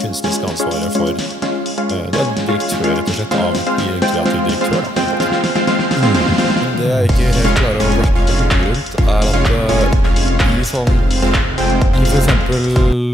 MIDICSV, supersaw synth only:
0, 0, Header, 1, 2, 480
1, 0, Start_track
1, 0, Tempo, 472441
1, 1445, Time_signature, 4, 2, 24, 8
1, 13133, End_track
2, 0, Start_track
2, 0, Title_t, "Supersaw synth"
2, 0, Program_c, 0, 81
2, 244, Note_on_c, 0, 56, 92
2, 244, Note_on_c, 0, 61, 86
2, 245, Note_on_c, 0, 65, 82
2, 245, Note_on_c, 0, 73, 86
2, 245, Note_on_c, 0, 80, 101
2, 576, Note_off_c, 0, 56, 0
2, 576, Note_off_c, 0, 61, 0
2, 576, Note_off_c, 0, 65, 0
2, 576, Note_off_c, 0, 73, 0
2, 576, Note_off_c, 0, 80, 0
2, 605, Note_on_c, 0, 56, 96
2, 605, Note_on_c, 0, 61, 92
2, 605, Note_on_c, 0, 65, 91
2, 605, Note_on_c, 0, 73, 90
2, 605, Note_on_c, 0, 77, 110
2, 936, Note_off_c, 0, 56, 0
2, 936, Note_off_c, 0, 61, 0
2, 936, Note_off_c, 0, 65, 0
2, 936, Note_off_c, 0, 73, 0
2, 936, Note_off_c, 0, 77, 0
2, 964, Note_on_c, 0, 61, 82
2, 964, Note_on_c, 0, 73, 83
2, 965, Note_on_c, 0, 56, 93
2, 965, Note_on_c, 0, 65, 82
2, 965, Note_on_c, 0, 77, 101
2, 1125, Note_off_c, 0, 56, 0
2, 1125, Note_off_c, 0, 61, 0
2, 1125, Note_off_c, 0, 65, 0
2, 1125, Note_off_c, 0, 73, 0
2, 1125, Note_off_c, 0, 77, 0
2, 1445, Note_on_c, 0, 56, 85
2, 1445, Note_on_c, 0, 61, 78
2, 1445, Note_on_c, 0, 65, 77
2, 1445, Note_on_c, 0, 73, 76
2, 1445, Note_on_c, 0, 77, 91
2, 1776, Note_off_c, 0, 56, 0
2, 1776, Note_off_c, 0, 61, 0
2, 1776, Note_off_c, 0, 65, 0
2, 1776, Note_off_c, 0, 73, 0
2, 1776, Note_off_c, 0, 77, 0
2, 1806, Note_on_c, 0, 56, 81
2, 1806, Note_on_c, 0, 61, 74
2, 1806, Note_on_c, 0, 65, 75
2, 1806, Note_on_c, 0, 73, 76
2, 1806, Note_on_c, 0, 77, 87
2, 1966, Note_off_c, 0, 56, 0
2, 1966, Note_off_c, 0, 61, 0
2, 1966, Note_off_c, 0, 65, 0
2, 1966, Note_off_c, 0, 73, 0
2, 1966, Note_off_c, 0, 77, 0
2, 2165, Note_on_c, 0, 80, 103
2, 2166, Note_on_c, 0, 56, 89
2, 2166, Note_on_c, 0, 61, 82
2, 2166, Note_on_c, 0, 65, 83
2, 2166, Note_on_c, 0, 73, 85
2, 2496, Note_off_c, 0, 56, 0
2, 2496, Note_off_c, 0, 61, 0
2, 2496, Note_off_c, 0, 65, 0
2, 2496, Note_off_c, 0, 73, 0
2, 2496, Note_off_c, 0, 80, 0
2, 2525, Note_on_c, 0, 56, 96
2, 2525, Note_on_c, 0, 61, 93
2, 2525, Note_on_c, 0, 65, 91
2, 2525, Note_on_c, 0, 73, 88
2, 2526, Note_on_c, 0, 77, 104
2, 2856, Note_off_c, 0, 56, 0
2, 2856, Note_off_c, 0, 61, 0
2, 2856, Note_off_c, 0, 65, 0
2, 2856, Note_off_c, 0, 73, 0
2, 2856, Note_off_c, 0, 77, 0
2, 2884, Note_on_c, 0, 56, 89
2, 2884, Note_on_c, 0, 61, 84
2, 2884, Note_on_c, 0, 65, 86
2, 2884, Note_on_c, 0, 73, 84
2, 2884, Note_on_c, 0, 77, 99
2, 3045, Note_off_c, 0, 56, 0
2, 3045, Note_off_c, 0, 61, 0
2, 3045, Note_off_c, 0, 65, 0
2, 3045, Note_off_c, 0, 73, 0
2, 3045, Note_off_c, 0, 77, 0
2, 3364, Note_on_c, 0, 56, 77
2, 3364, Note_on_c, 0, 60, 72
2, 3364, Note_on_c, 0, 65, 70
2, 3364, Note_on_c, 0, 72, 70
2, 3364, Note_on_c, 0, 77, 87
2, 3695, Note_off_c, 0, 56, 0
2, 3695, Note_off_c, 0, 60, 0
2, 3695, Note_off_c, 0, 65, 0
2, 3695, Note_off_c, 0, 72, 0
2, 3696, Note_off_c, 0, 77, 0
2, 3724, Note_on_c, 0, 56, 79
2, 3724, Note_on_c, 0, 60, 66
2, 3725, Note_on_c, 0, 65, 69
2, 3725, Note_on_c, 0, 72, 68
2, 3725, Note_on_c, 0, 77, 81
2, 3885, Note_off_c, 0, 56, 0
2, 3885, Note_off_c, 0, 60, 0
2, 3885, Note_off_c, 0, 65, 0
2, 3885, Note_off_c, 0, 72, 0
2, 3885, Note_off_c, 0, 77, 0
2, 4084, Note_on_c, 0, 72, 80
2, 4085, Note_on_c, 0, 56, 86
2, 4085, Note_on_c, 0, 60, 79
2, 4085, Note_on_c, 0, 65, 81
2, 4085, Note_on_c, 0, 79, 97
2, 4305, Note_off_c, 0, 56, 0
2, 4305, Note_off_c, 0, 60, 0
2, 4305, Note_off_c, 0, 65, 0
2, 4305, Note_off_c, 0, 72, 0
2, 4305, Note_off_c, 0, 79, 0
2, 4324, Note_on_c, 0, 56, 77
2, 4324, Note_on_c, 0, 60, 75
2, 4324, Note_on_c, 0, 65, 73
2, 4324, Note_on_c, 0, 72, 73
2, 4324, Note_on_c, 0, 77, 85
2, 4655, Note_off_c, 0, 65, 0
2, 4655, Note_off_c, 0, 72, 0
2, 4656, Note_off_c, 0, 56, 0
2, 4656, Note_off_c, 0, 60, 0
2, 4656, Note_off_c, 0, 77, 0
2, 4684, Note_on_c, 0, 56, 84
2, 4684, Note_on_c, 0, 60, 75
2, 4684, Note_on_c, 0, 65, 72
2, 4684, Note_on_c, 0, 72, 75
2, 4685, Note_on_c, 0, 77, 90
2, 4845, Note_off_c, 0, 56, 0
2, 4845, Note_off_c, 0, 60, 0
2, 4845, Note_off_c, 0, 65, 0
2, 4845, Note_off_c, 0, 72, 0
2, 4845, Note_off_c, 0, 77, 0
2, 5044, Note_on_c, 0, 56, 93
2, 5044, Note_on_c, 0, 60, 86
2, 5044, Note_on_c, 0, 65, 87
2, 5044, Note_on_c, 0, 72, 84
2, 5044, Note_on_c, 0, 79, 103
2, 5265, Note_off_c, 0, 56, 0
2, 5265, Note_off_c, 0, 60, 0
2, 5265, Note_off_c, 0, 65, 0
2, 5265, Note_off_c, 0, 72, 0
2, 5265, Note_off_c, 0, 79, 0
2, 5284, Note_on_c, 0, 56, 84
2, 5284, Note_on_c, 0, 60, 78
2, 5284, Note_on_c, 0, 65, 78
2, 5284, Note_on_c, 0, 72, 78
2, 5284, Note_on_c, 0, 77, 94
2, 5615, Note_off_c, 0, 56, 0
2, 5615, Note_off_c, 0, 60, 0
2, 5615, Note_off_c, 0, 65, 0
2, 5615, Note_off_c, 0, 72, 0
2, 5616, Note_off_c, 0, 77, 0
2, 5644, Note_on_c, 0, 56, 77
2, 5644, Note_on_c, 0, 60, 77
2, 5644, Note_on_c, 0, 65, 77
2, 5644, Note_on_c, 0, 72, 73
2, 5644, Note_on_c, 0, 77, 87
2, 5745, Note_off_c, 0, 56, 0
2, 5745, Note_off_c, 0, 60, 0
2, 5745, Note_off_c, 0, 65, 0
2, 5745, Note_off_c, 0, 72, 0
2, 5745, Note_off_c, 0, 77, 0
2, 5764, Note_on_c, 0, 77, 93
2, 5765, Note_on_c, 0, 56, 82
2, 5765, Note_on_c, 0, 60, 75
2, 5765, Note_on_c, 0, 65, 78
2, 5765, Note_on_c, 0, 72, 74
2, 6095, Note_off_c, 0, 77, 0
2, 6096, Note_off_c, 0, 56, 0
2, 6096, Note_off_c, 0, 60, 0
2, 6096, Note_off_c, 0, 65, 0
2, 6096, Note_off_c, 0, 72, 0
2, 6124, Note_on_c, 0, 56, 83
2, 6124, Note_on_c, 0, 60, 79
2, 6124, Note_on_c, 0, 65, 74
2, 6124, Note_on_c, 0, 72, 80
2, 6124, Note_on_c, 0, 77, 89
2, 6225, Note_off_c, 0, 56, 0
2, 6225, Note_off_c, 0, 60, 0
2, 6225, Note_off_c, 0, 65, 0
2, 6225, Note_off_c, 0, 72, 0
2, 6225, Note_off_c, 0, 77, 0
2, 6244, Note_on_c, 0, 56, 85
2, 6244, Note_on_c, 0, 60, 77
2, 6244, Note_on_c, 0, 65, 75
2, 6244, Note_on_c, 0, 72, 79
2, 6244, Note_on_c, 0, 77, 93
2, 6465, Note_off_c, 0, 56, 0
2, 6465, Note_off_c, 0, 60, 0
2, 6465, Note_off_c, 0, 65, 0
2, 6465, Note_off_c, 0, 72, 0
2, 6465, Note_off_c, 0, 77, 0
2, 6484, Note_on_c, 0, 56, 85
2, 6484, Note_on_c, 0, 60, 80
2, 6484, Note_on_c, 0, 65, 76
2, 6484, Note_on_c, 0, 72, 78
2, 6485, Note_on_c, 0, 77, 98
2, 6705, Note_off_c, 0, 56, 0
2, 6705, Note_off_c, 0, 60, 0
2, 6705, Note_off_c, 0, 65, 0
2, 6705, Note_off_c, 0, 72, 0
2, 6705, Note_off_c, 0, 77, 0
2, 7205, Note_on_c, 0, 56, 84
2, 7205, Note_on_c, 0, 65, 79
2, 7205, Note_on_c, 0, 73, 79
2, 7205, Note_on_c, 0, 77, 94
2, 7206, Note_on_c, 0, 61, 80
2, 7536, Note_off_c, 0, 56, 0
2, 7536, Note_off_c, 0, 61, 0
2, 7536, Note_off_c, 0, 65, 0
2, 7536, Note_off_c, 0, 73, 0
2, 7536, Note_off_c, 0, 77, 0
2, 7564, Note_on_c, 0, 61, 74
2, 7564, Note_on_c, 0, 65, 76
2, 7564, Note_on_c, 0, 73, 76
2, 7564, Note_on_c, 0, 77, 89
2, 7565, Note_on_c, 0, 56, 82
2, 7725, Note_off_c, 0, 56, 0
2, 7725, Note_off_c, 0, 61, 0
2, 7725, Note_off_c, 0, 65, 0
2, 7725, Note_off_c, 0, 73, 0
2, 7725, Note_off_c, 0, 77, 0
2, 7925, Note_on_c, 0, 56, 95
2, 7925, Note_on_c, 0, 61, 87
2, 7925, Note_on_c, 0, 65, 91
2, 7925, Note_on_c, 0, 73, 86
2, 7925, Note_on_c, 0, 80, 101
2, 8256, Note_off_c, 0, 56, 0
2, 8256, Note_off_c, 0, 61, 0
2, 8256, Note_off_c, 0, 65, 0
2, 8256, Note_off_c, 0, 73, 0
2, 8256, Note_off_c, 0, 80, 0
2, 8285, Note_on_c, 0, 56, 101
2, 8285, Note_on_c, 0, 61, 92
2, 8285, Note_on_c, 0, 65, 91
2, 8285, Note_on_c, 0, 73, 91
2, 8285, Note_on_c, 0, 77, 113
2, 8616, Note_off_c, 0, 56, 0
2, 8616, Note_off_c, 0, 61, 0
2, 8616, Note_off_c, 0, 65, 0
2, 8616, Note_off_c, 0, 73, 0
2, 8616, Note_off_c, 0, 77, 0
2, 8645, Note_on_c, 0, 56, 92
2, 8645, Note_on_c, 0, 61, 85
2, 8645, Note_on_c, 0, 65, 83
2, 8645, Note_on_c, 0, 73, 86
2, 8645, Note_on_c, 0, 77, 105
2, 8805, Note_off_c, 0, 56, 0
2, 8805, Note_off_c, 0, 61, 0
2, 8805, Note_off_c, 0, 65, 0
2, 8805, Note_off_c, 0, 73, 0
2, 8805, Note_off_c, 0, 77, 0
2, 9125, Note_on_c, 0, 56, 86
2, 9125, Note_on_c, 0, 61, 78
2, 9125, Note_on_c, 0, 65, 80
2, 9125, Note_on_c, 0, 73, 79
2, 9125, Note_on_c, 0, 77, 99
2, 9456, Note_off_c, 0, 56, 0
2, 9456, Note_off_c, 0, 61, 0
2, 9456, Note_off_c, 0, 65, 0
2, 9456, Note_off_c, 0, 73, 0
2, 9456, Note_off_c, 0, 77, 0
2, 9485, Note_on_c, 0, 56, 79
2, 9485, Note_on_c, 0, 61, 76
2, 9485, Note_on_c, 0, 65, 77
2, 9485, Note_on_c, 0, 73, 74
2, 9485, Note_on_c, 0, 77, 87
2, 9645, Note_off_c, 0, 56, 0
2, 9645, Note_off_c, 0, 61, 0
2, 9645, Note_off_c, 0, 65, 0
2, 9645, Note_off_c, 0, 73, 0
2, 9645, Note_off_c, 0, 77, 0
2, 9844, Note_on_c, 0, 56, 100
2, 9844, Note_on_c, 0, 73, 83
2, 9844, Note_on_c, 0, 80, 104
2, 9845, Note_on_c, 0, 61, 91
2, 9845, Note_on_c, 0, 65, 85
2, 10176, Note_off_c, 0, 56, 0
2, 10176, Note_off_c, 0, 61, 0
2, 10176, Note_off_c, 0, 65, 0
2, 10176, Note_off_c, 0, 73, 0
2, 10176, Note_off_c, 0, 80, 0
2, 10204, Note_on_c, 0, 56, 101
2, 10204, Note_on_c, 0, 61, 93
2, 10204, Note_on_c, 0, 65, 92
2, 10204, Note_on_c, 0, 73, 91
2, 10204, Note_on_c, 0, 77, 112
2, 10535, Note_off_c, 0, 65, 0
2, 10535, Note_off_c, 0, 73, 0
2, 10536, Note_off_c, 0, 56, 0
2, 10536, Note_off_c, 0, 61, 0
2, 10536, Note_off_c, 0, 77, 0
2, 10565, Note_on_c, 0, 56, 91
2, 10565, Note_on_c, 0, 61, 88
2, 10565, Note_on_c, 0, 65, 82
2, 10565, Note_on_c, 0, 73, 85
2, 10565, Note_on_c, 0, 77, 102
2, 10725, Note_off_c, 0, 56, 0
2, 10725, Note_off_c, 0, 61, 0
2, 10725, Note_off_c, 0, 65, 0
2, 10725, Note_off_c, 0, 77, 0
2, 10726, Note_off_c, 0, 73, 0
2, 11044, Note_on_c, 0, 56, 84
2, 11044, Note_on_c, 0, 65, 77
2, 11044, Note_on_c, 0, 72, 79
2, 11044, Note_on_c, 0, 77, 95
2, 11045, Note_on_c, 0, 60, 76
2, 11375, Note_off_c, 0, 56, 0
2, 11376, Note_off_c, 0, 60, 0
2, 11376, Note_off_c, 0, 65, 0
2, 11376, Note_off_c, 0, 72, 0
2, 11376, Note_off_c, 0, 77, 0
2, 11404, Note_on_c, 0, 56, 82
2, 11404, Note_on_c, 0, 60, 77
2, 11404, Note_on_c, 0, 65, 74
2, 11404, Note_on_c, 0, 72, 77
2, 11404, Note_on_c, 0, 77, 93
2, 11565, Note_off_c, 0, 56, 0
2, 11565, Note_off_c, 0, 60, 0
2, 11565, Note_off_c, 0, 65, 0
2, 11565, Note_off_c, 0, 72, 0
2, 11565, Note_off_c, 0, 77, 0
2, 11764, Note_on_c, 0, 56, 96
2, 11764, Note_on_c, 0, 60, 87
2, 11764, Note_on_c, 0, 65, 87
2, 11764, Note_on_c, 0, 72, 83
2, 11764, Note_on_c, 0, 79, 108
2, 12095, Note_off_c, 0, 56, 0
2, 12095, Note_off_c, 0, 60, 0
2, 12095, Note_off_c, 0, 65, 0
2, 12095, Note_off_c, 0, 72, 0
2, 12095, Note_off_c, 0, 79, 0
2, 12124, Note_on_c, 0, 56, 97
2, 12124, Note_on_c, 0, 60, 91
2, 12124, Note_on_c, 0, 65, 93
2, 12125, Note_on_c, 0, 72, 91
2, 12125, Note_on_c, 0, 77, 109
2, 12456, Note_off_c, 0, 56, 0
2, 12456, Note_off_c, 0, 60, 0
2, 12456, Note_off_c, 0, 65, 0
2, 12456, Note_off_c, 0, 72, 0
2, 12456, Note_off_c, 0, 77, 0
2, 12484, Note_on_c, 0, 56, 93
2, 12485, Note_on_c, 0, 60, 82
2, 12485, Note_on_c, 0, 65, 83
2, 12485, Note_on_c, 0, 72, 84
2, 12485, Note_on_c, 0, 77, 106
2, 12645, Note_off_c, 0, 56, 0
2, 12645, Note_off_c, 0, 60, 0
2, 12645, Note_off_c, 0, 65, 0
2, 12645, Note_off_c, 0, 72, 0
2, 12645, Note_off_c, 0, 77, 0
2, 12965, Note_on_c, 0, 56, 88
2, 12965, Note_on_c, 0, 60, 81
2, 12965, Note_on_c, 0, 65, 79
2, 12965, Note_on_c, 0, 72, 78
2, 12965, Note_on_c, 0, 77, 95
2, 13133, Note_off_c, 0, 56, 0
2, 13133, Note_off_c, 0, 60, 0
2, 13133, Note_off_c, 0, 65, 0
2, 13133, Note_off_c, 0, 72, 0
2, 13133, Note_off_c, 0, 77, 0
2, 13133, End_track
0, 0, End_of_file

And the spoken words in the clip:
kunstneriske ansvaret for uh, Du er direktør, rett og slett, av i en kreativ direktør, da, på en måte. Men det jeg ikke helt klarer å rappe huet rundt, er at uh, i sånn I for eksempel